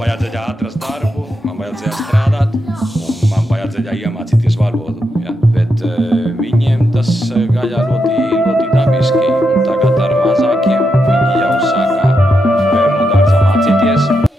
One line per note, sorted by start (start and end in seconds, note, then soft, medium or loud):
0.07 0.15 A2 medium
0.20 0.29 A2 medium
0.34 0.47 C4 medium
0.48 0.57 A3 medium
0.62 0.75 A3 medium
0.75 0.84 E3 medium
0.89 0.98 C4 medium
1.03 1.08 A2 loud
1.17 1.25 A2 medium
1.31 1.39 A2 medium
1.44 1.57 C4 medium
1.58 1.67 A3 medium
1.72 1.85 A3 medium
1.86 1.94 E3 medium
1.99 2.08 C4 medium
2.13 2.18 A2 loud
2.27 2.35 A2 medium
2.40 2.49 A2 medium
2.54 2.67 C4 medium
2.68 2.77 A3 medium
2.81 2.95 A3 medium
2.95 3.04 E3 medium
3.09 3.18 C4 medium
3.23 3.28 A2 loud
3.37 3.45 A#2 medium
3.50 3.59 A#2 medium
3.64 3.77 D4 medium
3.78 3.87 A#3 medium
3.92 4.05 A#3 medium
4.05 4.14 F3 medium
4.19 4.28 D4 medium
4.33 4.38 A#2 loud
4.47 4.55 A#2 medium
4.60 4.69 A#2 medium
4.74 4.87 D4 medium
4.88 4.97 A#3 medium
5.02 5.15 A#3 medium
5.16 5.24 F3 medium
5.29 5.38 D4 medium
5.43 5.48 A#2 loud
5.57 5.66 A#2 medium
5.71 5.79 A#2 medium
5.84 5.97 D4 medium
5.98 6.07 A#3 medium
6.12 6.25 A#3 medium
6.25 6.34 F3 medium
6.39 6.48 D4 medium
6.53 6.58 A#2 loud
6.67 6.76 A#2 medium
6.81 6.89 A#2 medium
6.94 7.08 A#2 medium
7.08 7.13 F3 medium
7.22 7.27 A#3 medium
7.36 7.49 A3 medium
7.49 7.55 A#2 medium
7.63 7.76 F4 medium
7.77 7.86 C3 medium
7.77 8.88 E5 loud
7.91 7.99 C3 medium
8.04 8.18 E4 medium
8.18 8.27 C4 medium
8.32 8.45 E4 medium
8.46 8.54 G3 medium
8.59 8.68 E4 medium
8.73 8.79 C3 loud
8.87 8.96 C3 medium
8.87 9.96 C5 loud
9.01 9.09 C3 medium
9.14 9.28 E4 medium
9.28 9.37 C4 medium
9.42 9.55 E4 medium
9.56 9.65 G3 medium
9.70 9.78 E4 medium
9.83 9.89 C3 loud
9.97 10.06 C3 medium
9.97 10.53 D5 loud
10.11 10.20 C3 medium
10.25 10.38 E4 medium
10.39 10.47 C4 medium
10.52 10.65 E4 medium
10.52 11.06 E5 loud
10.66 10.75 G3 medium
10.80 10.89 E4 medium
10.94 10.99 C3 loud
11.06 11.16 C3 medium
11.06 11.63 F5 loud
11.21 11.30 C3 medium
11.35 11.48 E4 medium
11.49 11.57 C4 medium
11.62 11.75 E4 medium
11.62 12.03 E5 loud
11.76 11.85 G3 medium
11.90 11.99 E4 medium
12.04 12.09 C3 loud
12.17 12.26 G2 medium
12.17 13.28 D5 loud
12.31 12.40 G2 medium
12.45 12.58 A#3 medium
12.59 12.67 G3 medium
12.72 12.86 A#3 medium
12.86 12.95 D3 medium
13.00 13.09 A#3 medium
13.14 13.19 G2 loud
13.26 13.36 G2 medium
13.26 14.11 E5 loud
13.41 13.50 G2 medium
13.55 13.68 A#3 medium
13.69 13.78 G3 medium
13.82 13.96 A#3 medium
13.96 14.05 D3 medium
14.09 14.19 A#3 medium
14.09 14.26 D5 loud